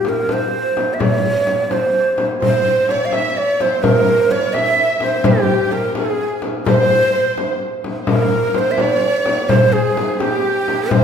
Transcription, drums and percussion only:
0.05 frame drum medium
0.29 frame drum medium
0.77 frame drum medium
1.00 frame drum medium
1.47 frame drum medium
1.71 frame drum medium
2.18 frame drum medium
2.42 frame drum medium
2.89 frame drum medium
3.12 frame drum medium
3.60 frame drum medium
3.84 frame drum medium
4.31 frame drum medium
4.55 frame drum medium
5.00 frame drum medium
5.24 frame drum loud
5.71 frame drum medium
5.95 frame drum medium
6.42 frame drum medium
6.66 frame drum loud
7.38 frame drum medium
7.84 frame drum medium
8.07 frame drum medium
8.54 frame drum medium
8.78 frame drum medium
9.26 frame drum medium
9.49 frame drum medium
9.97 frame drum medium
10.20 frame drum medium
10.68 frame drum medium
10.91 frame drum loud

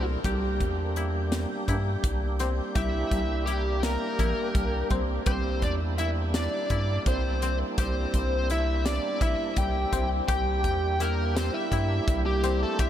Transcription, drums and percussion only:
0.24 kick medium
0.24 closed hi-hat medium
0.60 kick medium
0.60 closed hi-hat soft
0.96 closed hi-hat soft
1.32 snare medium
1.32 closed hi-hat medium
1.68 kick medium
1.68 closed hi-hat medium
2.04 kick medium
2.04 closed hi-hat medium
2.39 snare soft
2.39 closed hi-hat medium
2.75 kick medium
2.75 closed hi-hat medium
3.11 kick medium
3.11 closed hi-hat medium
3.47 closed hi-hat medium
3.83 snare medium
3.83 closed hi-hat medium
4.19 kick medium
4.19 closed hi-hat medium
4.55 kick medium
4.55 closed hi-hat medium
4.90 kick medium
4.90 closed hi-hat soft
5.26 kick loud
5.26 closed hi-hat medium
5.62 kick medium
5.62 closed hi-hat soft
5.98 closed hi-hat medium
6.34 snare medium
6.34 closed hi-hat medium
6.70 kick medium
6.70 closed hi-hat soft
7.06 kick loud
7.06 closed hi-hat medium
7.42 closed hi-hat medium
7.78 kick loud
7.78 closed hi-hat medium
8.14 kick medium
8.14 closed hi-hat medium
8.50 closed hi-hat medium
8.86 snare loud
8.86 closed hi-hat medium
9.21 kick medium
9.21 closed hi-hat medium
9.56 kick medium
9.56 closed hi-hat medium
9.93 kick medium
9.93 closed hi-hat medium
10.28 kick loud
10.28 closed hi-hat medium
10.64 kick medium
10.64 closed hi-hat soft
11.00 snare soft
11.00 closed hi-hat medium
11.37 snare loud
11.37 closed hi-hat medium
11.72 kick medium
11.72 closed hi-hat medium
12.08 kick loud
12.08 closed hi-hat medium
12.44 snare soft
12.44 closed hi-hat medium
12.79 kick loud
12.79 closed hi-hat medium

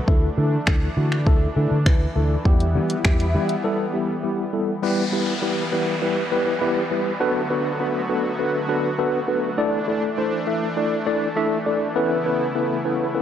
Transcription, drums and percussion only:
0.08 kick loud
0.67 finger snap loud
0.67 kick loud
1.12 finger snap medium
1.26 kick loud
1.86 finger snap loud
1.86 kick loud
2.45 kick loud
2.60 closed hi-hat medium
2.90 closed hi-hat medium
3.04 finger snap loud
3.04 kick loud
3.20 closed hi-hat medium
3.49 closed hi-hat medium

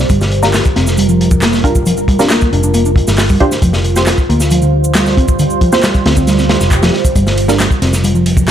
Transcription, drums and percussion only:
0.10 kick loud
0.10 closed hi-hat medium
0.10 shaker medium
0.21 snare medium
0.21 shaker soft
0.32 closed hi-hat medium
0.43 snare medium
0.43 shaker medium
0.54 snare loud
0.54 clap loud
0.54 closed hi-hat medium
0.54 shaker medium
0.65 kick loud
0.65 shaker soft
0.76 snare soft
0.76 closed hi-hat medium
0.87 snare soft
0.87 shaker medium
0.97 closed hi-hat loud
0.97 shaker medium
1.09 shaker soft
1.21 closed hi-hat medium
1.31 kick loud
1.31 shaker medium
1.42 snare loud
1.42 clap loud
1.42 closed hi-hat medium
1.42 shaker medium
1.53 snare soft
1.53 shaker soft
1.64 kick medium
1.64 closed hi-hat medium
1.75 kick medium
1.75 shaker medium
1.86 closed hi-hat medium
1.86 shaker soft
1.97 shaker soft
2.08 kick medium
2.08 closed hi-hat medium
2.19 snare medium
2.19 shaker medium
2.30 snare loud
2.30 clap loud
2.30 closed hi-hat medium
2.30 shaker medium
2.41 kick loud
2.41 shaker soft
2.53 closed hi-hat medium
2.63 shaker medium
2.74 closed hi-hat medium
2.74 shaker medium
2.85 shaker soft
2.96 kick loud
2.96 closed hi-hat medium
3.07 snare medium
3.07 shaker medium
3.18 snare loud
3.18 clap loud
3.18 open hi-hat medium
3.18 shaker medium
3.29 kick medium
3.29 shaker soft
3.40 kick medium
3.40 closed hi-hat medium
3.51 snare soft
3.51 shaker medium
3.62 kick loud
3.62 closed hi-hat loud
3.62 shaker medium
3.73 snare soft
3.73 shaker soft
3.84 closed hi-hat medium
3.96 snare medium
3.96 shaker medium
4.06 snare loud
4.06 clap loud
4.06 closed hi-hat medium
4.06 shaker medium
4.18 kick medium
4.18 shaker soft
4.30 closed hi-hat medium
4.40 snare soft
4.40 shaker medium
4.51 closed hi-hat medium
4.51 shaker medium
4.62 shaker soft
4.84 shaker medium
4.95 snare loud
4.95 clap loud
4.95 closed hi-hat medium
4.95 shaker medium
5.06 snare medium
5.06 shaker soft
5.17 kick loud
5.17 closed hi-hat medium
5.28 kick medium
5.28 shaker medium
5.39 closed hi-hat medium
5.39 shaker medium
5.50 shaker soft
5.61 kick medium
5.61 closed hi-hat medium
5.72 snare medium
5.72 shaker medium
5.83 snare loud
5.83 clap loud
5.83 closed hi-hat medium
5.83 shaker medium
5.95 kick medium
5.95 shaker soft
6.06 snare loud
6.06 closed hi-hat medium
6.17 kick medium
6.17 shaker medium
6.27 snare soft
6.27 closed hi-hat medium
6.27 shaker medium
6.38 snare soft
6.38 shaker soft
6.49 snare loud
6.49 closed hi-hat medium
6.61 snare soft
6.61 shaker medium
6.71 kick medium
6.71 clap loud
6.71 closed hi-hat medium
6.71 shaker medium
6.83 snare loud
6.83 closed hi-hat medium
6.83 shaker soft
6.93 snare soft
7.05 kick medium
7.05 closed hi-hat medium
7.05 shaker medium
7.16 kick loud
7.16 closed hi-hat medium
7.16 shaker medium
7.27 snare medium
7.27 shaker soft
7.38 closed hi-hat medium
7.38 ride medium
7.48 snare medium
7.48 shaker medium
7.60 snare loud
7.60 clap loud
7.60 closed hi-hat medium
7.60 shaker medium
7.71 kick loud
7.71 shaker soft
7.82 snare soft
7.82 closed hi-hat medium
7.82 ride medium
7.93 snare soft
7.93 shaker medium
8.04 closed hi-hat medium
8.04 shaker medium
8.15 shaker soft
8.26 closed hi-hat medium
8.26 ride medium
8.37 kick loud
8.37 shaker medium

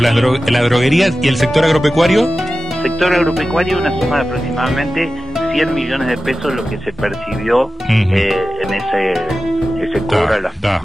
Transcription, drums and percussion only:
0.42 riq soft
0.42 darbuka tek medium
0.42 frame drum medium
0.75 riq soft
0.75 darbuka tek medium
0.75 frame drum medium
1.40 riq medium
1.40 darbuka dum medium
1.40 frame drum medium
1.72 riq medium
1.72 darbuka dum medium
1.72 frame drum medium
2.06 riq medium
2.06 darbuka dum medium
2.06 frame drum medium
2.24 riq soft
2.40 riq soft
3.04 riq soft
3.04 darbuka tek medium
3.04 frame drum medium
3.37 riq medium
3.37 darbuka tek medium
3.37 frame drum medium
4.02 riq medium
4.02 frame drum medium
4.02 darbuka dum medium
4.19 riq soft
4.19 darbuka ka soft
4.35 riq medium
4.35 frame drum medium
4.35 darbuka dum medium
4.68 riq medium
4.68 darbuka dum loud
4.68 frame drum medium
4.86 riq soft
5.03 riq soft
5.67 riq soft
5.67 darbuka tek medium
5.67 frame drum medium
6.00 riq medium
6.00 darbuka tek medium
6.00 frame drum medium
6.08 riq medium
6.08 darbuka ka medium
6.16 riq medium
6.16 darbuka tek medium
6.25 riq medium
6.25 darbuka ka medium
6.33 riq medium
6.33 darbuka tek medium
6.42 riq medium
6.42 darbuka ka medium
6.50 riq medium
6.50 darbuka tek medium
6.58 riq medium
6.58 darbuka ka medium
6.65 riq medium
6.65 frame drum medium
6.65 darbuka dum medium
6.83 darbuka ka soft
6.98 riq medium
6.98 darbuka dum medium
6.98 frame drum medium
7.31 riq medium
7.31 frame drum medium
7.31 darbuka dum medium
8.31 riq soft
8.31 darbuka tek medium
8.31 frame drum medium
8.63 riq soft
8.63 darbuka tek medium
8.63 frame drum medium
9.29 riq medium
9.29 frame drum medium
9.29 darbuka dum medium
9.46 darbuka ka soft
9.62 riq soft
9.62 frame drum medium
9.62 darbuka dum medium
9.95 riq medium
9.95 frame drum medium
9.95 darbuka dum medium

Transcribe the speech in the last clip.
las la droguerías y el sector agropecuario. Sector agropecuario, una suma de aproximadamente 100 millones de pesos lo que se percibió eh, en ese ese cobro a las